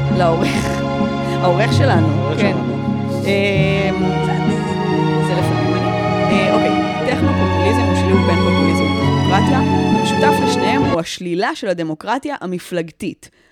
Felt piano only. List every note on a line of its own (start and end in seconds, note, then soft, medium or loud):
0.00 1.69 C#2 soft
0.11 0.48 G#3 soft
0.32 0.70 F4 soft
0.54 0.93 G#3 soft
0.78 1.02 A#3 soft
1.00 1.39 G#3 soft
1.25 1.62 F4 soft
1.48 1.85 C#5 soft
1.71 2.09 G#2 soft
1.95 2.32 G#3 soft
2.18 2.55 F4 soft
2.42 2.78 G#3 soft
2.63 2.87 A#3 soft
2.87 3.24 G#3 soft
3.11 3.48 F4 soft
3.32 3.56 C#5 soft
3.55 5.35 D#2 soft
3.78 4.15 F#3 soft
4.00 4.38 D#4 soft
4.23 4.61 F#3 soft
4.47 4.70 G#3 soft
4.69 5.07 F#3 soft
4.91 5.29 D#4 soft
5.15 5.53 A#4 soft
5.40 5.77 A#2 soft
5.63 5.99 F#3 soft
5.85 6.22 D#4 soft
6.08 6.44 F#3 soft
6.31 6.54 G#3 soft
6.54 6.90 F#3 soft
6.77 7.13 D#4 soft
7.00 7.22 A#4 soft
7.21 8.99 F#2 soft
7.45 7.81 F#3 soft
7.67 8.04 C#4 soft
7.89 8.26 F#3 soft
8.14 8.36 G#3 soft
8.35 8.71 F#3 soft
8.58 8.94 C#4 soft
8.81 9.17 A4 soft
9.02 9.38 C#3 soft
9.25 9.61 F#3 soft
9.47 9.83 C#4 soft
9.70 10.06 F#3 soft
9.92 10.15 G#3 soft
10.16 10.51 F#3 soft
10.38 10.74 C#4 soft
10.60 10.83 A4 soft
10.82 10.95 A#1 medium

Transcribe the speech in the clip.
לעורך. העורך שלנו, העורך כן. שלנו. זה אני. זה לפעמים אני. אוקיי, טכנו-פופוליזם הוא שילוב בין פופוליזם לטכנוקרטיה. המשותף לשניהם הוא השלילה של הדמוקרטיה המפלגתית.